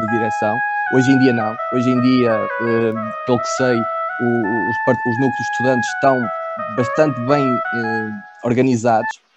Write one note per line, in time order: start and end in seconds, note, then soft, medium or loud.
0.08 0.88 G#5 medium
0.87 1.42 F#5 medium
1.40 1.57 D#5 medium
1.58 1.94 E5 medium
1.96 2.33 D#5 medium
2.31 2.52 C#5 medium
2.50 2.66 B4 medium
2.66 2.79 C#5 medium
2.96 3.04 E5 medium
3.03 3.40 D#5 medium
3.39 3.60 E5 medium
3.58 3.76 F#5 medium
3.75 4.11 E5 medium
4.10 4.43 F#5 medium
4.44 5.18 A5 medium
5.16 5.90 G#5 medium
5.88 6.25 F#5 medium
6.23 6.58 E5 medium
6.59 6.80 D#5 medium
6.78 6.96 C#5 medium
6.95 7.29 D#5 medium
7.29 7.63 E5 medium
7.65 7.81 F#5 medium
7.83 7.99 G#5 medium
9.02 9.11 A5 medium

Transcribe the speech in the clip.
de direção. Hoje em dia, não. Hoje em dia, uh, pelo que sei, os, os, núcleos de estudantes estão bastante bem organizados